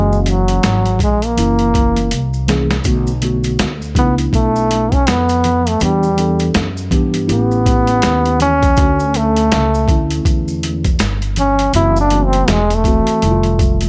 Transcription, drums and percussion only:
0.12 maracas
0.26 closed hi-hat, maracas
0.48 closed hi-hat, maracas
0.63 snare, closed hi-hat, low conga, maracas
0.86 closed hi-hat, maracas
0.99 kick, closed hi-hat, low conga, maracas
1.22 closed hi-hat, maracas
1.38 closed hi-hat, maracas
1.59 closed hi-hat, maracas
1.74 kick, closed hi-hat, maracas
1.96 closed hi-hat, high conga, maracas
2.11 closed hi-hat, maracas
2.33 maracas
2.48 snare, closed hi-hat, high conga, low conga, maracas
2.71 snare, closed hi-hat, maracas
2.84 kick, closed hi-hat, maracas
3.07 maracas
3.22 closed hi-hat, maracas
3.44 closed hi-hat, maracas
3.59 snare, closed hi-hat, high conga, maracas
3.82 maracas
3.95 kick, closed hi-hat, low conga, maracas
4.18 closed hi-hat, maracas
4.33 kick, closed hi-hat, maracas
4.56 maracas
4.71 closed hi-hat, high conga, maracas
4.92 kick, closed hi-hat, high conga, maracas
5.07 snare, closed hi-hat, maracas
5.29 closed hi-hat, maracas
5.44 closed hi-hat, low conga, maracas
5.67 closed hi-hat, maracas
5.80 closed hi-hat, maracas
6.03 maracas
6.18 closed hi-hat, maracas
6.39 closed hi-hat, maracas
6.54 snare, closed hi-hat, high conga, maracas
6.77 maracas
6.91 kick, closed hi-hat, low conga, maracas
7.14 closed hi-hat, maracas
7.29 closed hi-hat, maracas
7.51 maracas
7.66 kick, closed hi-hat, high conga, maracas
7.87 closed hi-hat, high conga, maracas
8.02 snare, closed hi-hat, maracas
8.25 closed hi-hat, maracas
8.40 closed hi-hat, low conga, maracas
8.62 kick, closed hi-hat, maracas
8.76 kick, closed hi-hat, maracas
9.00 maracas
9.14 closed hi-hat, maracas
9.36 closed hi-hat, maracas
9.52 snare, closed hi-hat, high conga, maracas
9.74 maracas
9.88 kick, closed hi-hat, low conga, maracas
10.11 closed hi-hat, maracas
10.25 kick, closed hi-hat, maracas
10.48 maracas
10.63 closed hi-hat, high conga, maracas
10.85 kick, closed hi-hat, high conga, maracas
10.99 snare, closed hi-hat, maracas
11.22 closed hi-hat, maracas
11.36 closed hi-hat, low conga, maracas
11.59 closed hi-hat, maracas
11.73 closed hi-hat, maracas
11.96 maracas
12.10 closed hi-hat, maracas
12.33 closed hi-hat, maracas
12.48 snare, closed hi-hat, high conga, low conga, maracas
12.70 closed hi-hat, high conga, maracas
12.84 kick, closed hi-hat, low conga, maracas
13.07 closed hi-hat, maracas
13.22 closed hi-hat, maracas
13.43 closed hi-hat, maracas
13.59 kick, closed hi-hat, maracas
13.81 closed hi-hat, high conga, maracas

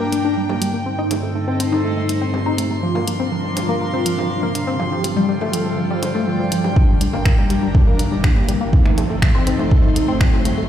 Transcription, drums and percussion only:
0.12 closed hi-hat
0.49 mid tom
0.62 closed hi-hat
1.11 closed hi-hat, mid tom
1.60 closed hi-hat
1.72 mid tom
2.09 closed hi-hat
2.34 mid tom
2.58 closed hi-hat
2.95 mid tom
3.08 closed hi-hat
3.57 closed hi-hat, mid tom
4.06 closed hi-hat
4.18 mid tom
4.55 closed hi-hat
4.80 mid tom
5.04 closed hi-hat
5.41 mid tom
5.53 closed hi-hat
6.03 closed hi-hat, mid tom
6.52 closed hi-hat
6.64 mid tom
6.76 kick
7.01 closed hi-hat
7.13 mid tom
7.26 finger snap, kick
7.50 closed hi-hat
7.75 kick, mid tom
7.99 closed hi-hat
8.24 finger snap, kick
8.36 mid tom
8.49 closed hi-hat
8.73 kick
8.86 finger snap
8.98 closed hi-hat, mid tom
9.22 finger snap, kick
9.47 closed hi-hat
9.59 mid tom
9.71 kick
9.96 closed hi-hat
10.21 finger snap, kick, mid tom
10.45 closed hi-hat

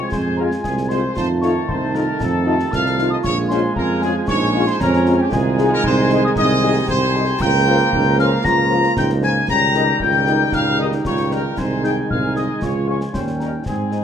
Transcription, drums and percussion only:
0.12 concert bass drum, snare
0.52 snare
0.64 concert bass drum, snare
0.78 snare
0.90 snare
1.17 concert bass drum, snare
1.43 snare
1.69 concert bass drum
1.95 snare
2.20 concert bass drum, snare
2.60 snare
2.73 concert bass drum, snare
2.86 snare
2.99 snare
3.24 concert bass drum, snare, crash
3.51 snare
3.76 concert bass drum
4.02 snare
4.28 concert bass drum, snare
4.67 snare
4.80 concert bass drum, snare
4.93 snare
5.06 snare
5.32 concert bass drum, snare
5.58 snare
5.84 concert bass drum
6.10 snare
6.36 concert bass drum, snare
6.88 concert bass drum, snare
7.40 concert bass drum, snare, crash
7.66 snare
7.93 concert bass drum
8.19 snare
8.45 concert bass drum, snare
8.84 snare
8.97 concert bass drum, snare
9.09 snare
9.22 snare
9.48 concert bass drum, snare
9.74 snare
10.00 concert bass drum
10.27 snare
10.52 concert bass drum, snare
10.92 snare
11.05 concert bass drum, snare
11.17 snare
11.31 snare
11.57 concert bass drum, snare, crash
11.84 snare
12.10 concert bass drum
12.36 snare
12.62 concert bass drum, snare
13.01 snare
13.14 concert bass drum, snare
13.27 snare
13.40 snare
13.66 concert bass drum, snare
13.92 snare

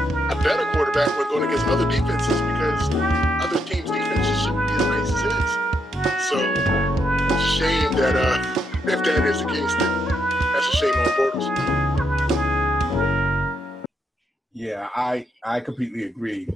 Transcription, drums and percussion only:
0.10 kick
0.31 ride
0.41 kick, ride
0.74 kick
0.94 ride
1.05 snare, hi-hat pedal, ride
1.57 snare, ride
1.68 ride
1.98 kick
2.19 ride
2.30 snare, hi-hat pedal, ride
2.80 kick, ride
2.91 ride
3.11 kick, snare
3.23 kick
3.42 ride
3.53 snare, hi-hat pedal, ride
3.73 kick
4.05 ride
4.16 kick, ride
4.68 ride
4.79 snare, hi-hat pedal, ride
5.09 kick
5.30 ride
5.40 kick, ride
5.73 kick
5.93 ride
6.04 snare, hi-hat pedal, ride
6.56 snare, ride
6.66 ride
6.97 kick
7.18 ride
7.29 snare, hi-hat pedal, ride
7.81 kick, ride
7.92 ride
8.11 kick, snare
8.24 kick
8.43 ride
8.55 snare, hi-hat pedal, ride
8.74 kick
9.06 snare, ride
9.17 kick, ride
9.69 ride
9.80 snare, hi-hat pedal, ride
10.10 kick
10.31 ride
10.41 kick, ride
10.74 kick
10.93 ride
11.05 snare, hi-hat pedal, ride
11.56 snare, ride
11.67 ride
11.98 kick
12.18 ride
12.29 snare, hi-hat pedal, ride
12.80 kick, ride

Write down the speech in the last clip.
a better quarterback when going against other defenses because other teams' defenses shouldn't be as nice as his. So it's a shame that uh, if that is the case, then that's a shame on Bortles. Yeah, I I completely agree.